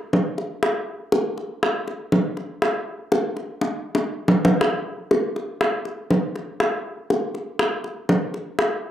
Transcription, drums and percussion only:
0.13 high bongo, low bongo
0.38 high bongo
0.63 high bongo
1.12 high bongo
1.38 high bongo
1.63 high bongo
1.88 high bongo
2.12 high bongo, low bongo
2.37 high bongo
2.62 high bongo
3.12 high bongo
3.37 high bongo
3.61 high bongo
3.95 high bongo
4.28 low bongo
4.45 low bongo
4.61 high bongo
5.11 high bongo
5.36 high bongo
5.61 high bongo
5.85 high bongo
6.10 high bongo, low bongo
6.36 high bongo
6.60 high bongo
7.10 high bongo
7.35 high bongo
7.59 high bongo
7.84 high bongo
8.09 high bongo, low bongo
8.34 high bongo
8.59 high bongo

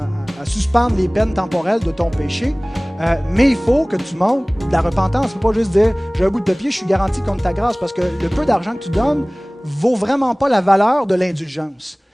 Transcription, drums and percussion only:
0.27 snare, closed hi-hat, tambourine
0.47 kick
0.59 open hi-hat
0.89 kick, closed hi-hat
1.20 kick, closed hi-hat
1.51 snare, closed hi-hat, tambourine
1.81 kick, closed hi-hat
2.01 kick
2.13 kick, closed hi-hat
2.33 closed hi-hat
2.44 kick, closed hi-hat
2.75 snare, closed hi-hat, tambourine
3.06 kick, closed hi-hat
3.36 kick, closed hi-hat
3.67 kick, closed hi-hat
3.99 snare, closed hi-hat, tambourine
4.29 closed hi-hat
4.48 kick
4.60 closed hi-hat
4.79 kick, closed hi-hat
4.92 closed hi-hat
5.22 snare, closed hi-hat, tambourine
5.42 kick
5.54 open hi-hat
5.84 kick, closed hi-hat
6.15 kick, closed hi-hat
6.46 snare, closed hi-hat, tambourine
6.76 closed hi-hat
6.96 kick
7.08 kick, closed hi-hat
7.28 closed hi-hat
7.39 kick, closed hi-hat
7.70 closed hi-hat, tambourine
8.01 snare, open hi-hat
8.20 snare
8.31 kick, snare, tambourine
8.93 kick, snare, tambourine

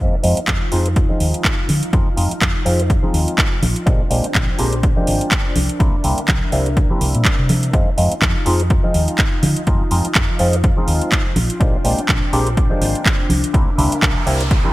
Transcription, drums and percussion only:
0.24 open hi-hat
0.37 closed hi-hat
0.48 kick, clap, closed hi-hat, high conga, shaker
0.61 shaker
0.72 open hi-hat
0.86 closed hi-hat
0.96 kick, closed hi-hat
1.10 high conga, shaker
1.20 open hi-hat
1.34 closed hi-hat, shaker
1.45 kick, clap, closed hi-hat
1.59 shaker
1.69 open hi-hat, high conga
1.83 closed hi-hat, shaker
1.93 kick, closed hi-hat
2.17 open hi-hat
2.31 closed hi-hat, shaker
2.41 kick, clap, closed hi-hat, high conga, shaker
2.55 shaker
2.66 open hi-hat
2.80 closed hi-hat
2.90 kick, closed hi-hat
3.03 high conga, shaker
3.14 open hi-hat
3.28 closed hi-hat, shaker
3.38 kick, clap, closed hi-hat
3.63 open hi-hat, high conga
3.76 closed hi-hat, shaker
3.87 kick, closed hi-hat
4.00 shaker
4.11 open hi-hat
4.24 closed hi-hat
4.35 kick, clap, closed hi-hat, high conga, shaker
4.49 shaker
4.59 open hi-hat
4.73 closed hi-hat
4.83 kick, closed hi-hat, shaker
4.96 high conga, shaker
5.07 open hi-hat
5.21 closed hi-hat, shaker
5.31 kick, clap, closed hi-hat
5.46 shaker
5.56 open hi-hat, high conga
5.69 closed hi-hat, shaker
5.80 kick, closed hi-hat
5.94 shaker
6.04 open hi-hat
6.18 closed hi-hat
6.28 kick, clap, closed hi-hat, high conga, shaker
6.43 shaker
6.52 open hi-hat
6.66 closed hi-hat, shaker
6.77 kick, closed hi-hat
6.90 high conga, shaker
7.01 open hi-hat
7.15 closed hi-hat, shaker
7.25 kick, clap, closed hi-hat
7.49 open hi-hat, high conga
7.63 closed hi-hat, shaker
7.73 kick, closed hi-hat
7.87 shaker
7.98 open hi-hat
8.12 closed hi-hat
8.22 kick, clap, closed hi-hat, high conga, shaker
8.46 open hi-hat
8.60 closed hi-hat
8.70 kick, closed hi-hat
8.84 high conga, shaker
8.94 open hi-hat
9.08 closed hi-hat, shaker
9.18 kick, clap, closed hi-hat
9.43 open hi-hat, high conga
9.56 closed hi-hat, shaker
9.67 kick, closed hi-hat
9.81 shaker
9.91 open hi-hat
10.05 closed hi-hat
10.15 kick, clap, closed hi-hat, high conga, shaker
10.29 shaker
10.39 open hi-hat
10.53 closed hi-hat
10.64 kick, closed hi-hat
10.77 high conga, shaker
10.88 open hi-hat
11.01 closed hi-hat, shaker
11.12 kick, clap, closed hi-hat
11.27 shaker
11.36 open hi-hat, high conga
11.50 closed hi-hat, shaker
11.61 kick, closed hi-hat
11.74 shaker
11.85 open hi-hat
11.98 closed hi-hat
12.09 kick, clap, closed hi-hat, high conga, shaker
12.22 shaker
12.33 open hi-hat
12.47 closed hi-hat
12.57 kick, closed hi-hat
12.71 high conga, shaker
12.82 open hi-hat
12.95 closed hi-hat, shaker
13.06 kick, clap, closed hi-hat
13.19 shaker
13.30 open hi-hat, high conga
13.44 closed hi-hat, shaker
13.54 kick, closed hi-hat, shaker
13.67 shaker
13.78 open hi-hat, low conga
13.92 closed hi-hat
14.03 kick, clap, closed hi-hat, high conga, shaker
14.17 shaker
14.27 open hi-hat
14.40 closed hi-hat
14.51 kick, closed hi-hat
14.65 high conga, shaker

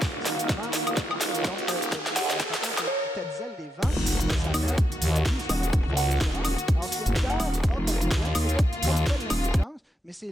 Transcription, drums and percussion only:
0.02 kick, snare, closed hi-hat, cabasa
0.25 snare, open hi-hat, cabasa
0.39 closed hi-hat, cabasa
0.49 kick, snare, closed hi-hat, cabasa
0.63 closed hi-hat
0.73 snare, open hi-hat, cabasa
0.87 closed hi-hat, cabasa, high woodblock
0.97 kick, snare, closed hi-hat, cabasa
1.11 high woodblock
1.21 snare, open hi-hat, cabasa
1.35 closed hi-hat, cabasa
1.44 kick, snare, closed hi-hat, cabasa
1.58 closed hi-hat
1.68 snare, open hi-hat, cabasa, high woodblock
1.82 closed hi-hat, cabasa
1.92 kick, snare, closed hi-hat, cabasa
2.06 snare
2.16 snare, open hi-hat, cabasa
2.30 snare, closed hi-hat, cabasa
2.40 kick, snare, closed hi-hat, cabasa
2.54 snare, closed hi-hat
2.64 snare, open hi-hat, cabasa
2.77 snare, closed hi-hat, cabasa, high woodblock
3.83 kick, closed hi-hat, crash, cabasa
4.06 open hi-hat, cabasa
4.20 closed hi-hat, cabasa
4.30 kick, snare, closed hi-hat, cabasa
4.44 closed hi-hat
4.54 open hi-hat, cabasa, high woodblock
4.68 closed hi-hat, cabasa
4.78 kick, closed hi-hat, cabasa
4.92 closed hi-hat
5.02 open hi-hat, cabasa
5.16 closed hi-hat, cabasa
5.25 kick, snare, closed hi-hat, cabasa
5.39 closed hi-hat
5.49 open hi-hat, cabasa, high woodblock
5.63 closed hi-hat, cabasa
5.73 kick, closed hi-hat, cabasa
5.97 open hi-hat, cabasa
6.11 closed hi-hat, cabasa
6.21 kick, snare, closed hi-hat, cabasa
6.35 closed hi-hat
6.45 open hi-hat, cabasa, high woodblock
6.58 closed hi-hat, cabasa
6.68 kick, closed hi-hat, cabasa
6.82 open hi-hat
6.92 open hi-hat, cabasa
7.06 closed hi-hat, cabasa
7.16 kick, snare, closed hi-hat, cabasa
7.30 closed hi-hat
7.40 open hi-hat, cabasa, high woodblock
7.54 closed hi-hat, cabasa
7.64 kick, closed hi-hat, cabasa
7.87 open hi-hat, cabasa
8.01 closed hi-hat, cabasa
8.11 kick, snare, closed hi-hat, cabasa
8.25 closed hi-hat
8.35 open hi-hat, cabasa, high woodblock
8.49 closed hi-hat, cabasa
8.59 kick, closed hi-hat, cabasa
8.73 closed hi-hat
8.83 open hi-hat, cabasa
8.96 closed hi-hat, cabasa
9.06 kick, snare, closed hi-hat, cabasa
9.20 closed hi-hat
9.30 open hi-hat, cabasa, high woodblock
9.44 closed hi-hat, cabasa
9.54 kick, closed hi-hat, cabasa

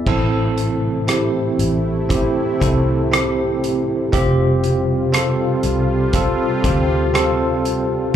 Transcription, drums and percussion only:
0.07 kick, crash
0.58 closed hi-hat
1.08 cross-stick, closed hi-hat
1.59 closed hi-hat
2.10 kick, closed hi-hat
2.62 kick, closed hi-hat
3.13 cross-stick, closed hi-hat
3.64 closed hi-hat
4.13 kick, closed hi-hat
4.64 closed hi-hat
5.14 cross-stick, closed hi-hat
5.63 closed hi-hat
6.13 kick, closed hi-hat
6.64 kick, closed hi-hat
7.15 cross-stick, closed hi-hat
7.65 closed hi-hat

